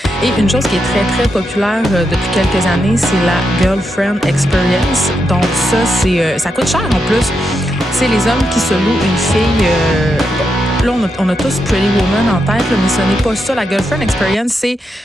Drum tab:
CC |x---x---x---x---|x---x---x---x---|x---x---x---x---|x---x---x-------|
SD |----o-------o---|----o-------o---|----o-------o---|----o-------o---|
T2 |----------------|----------------|----------------|--------------o-|
FT |----------------|----------------|----------------|---------------o|
BD |o-------o-----o-|o-------o-----o-|o-------o-----o-|o-------o-------|

CC |x---x---x---x---|x---x---x---x---|
SD |----o-------o---|----o-------o---|
T2 |----------------|----------------|
FT |----------------|----------------|
BD |o-------o-----o-|o-------o-----o-|